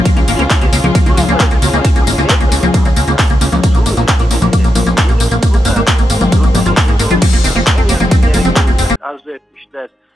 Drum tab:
CC |----------------|----------------|----------------|----------------|
RD |x---x---x---x---|x---x---x---x---|x---x---x---x---|x---x---x---x---|
HH |xxoxxxo-xxoxxxox|xxoxxxoxxxoxoxox|xxoxxxoxxxoxxxox|xxoxxxoxxxoxoxox|
TB |xxxxxxxxxxxxxxxx|xxxxxxxxxxxxxxxx|xxxxxxxxxxxxxxxx|xxxxxxxxxxxxxxxx|
CP |----x-------x---|----x-------x---|----x-------x---|----x-------x---|
CG |-------o--o-----|-------o-------o|-------o--o-----|-------o--o----o|
BD |o---o---o---o---|o---o---o---o---|o---o---o---o---|o---o---o---o---|

CC |x---------------|
RD |x---x---x---x---|
HH |xxoxxxoxxxoxxxox|
TB |xxxxxxxxxxxxxxxx|
CP |----x-------x---|
CG |-------o--o-----|
BD |o---o---o---o---|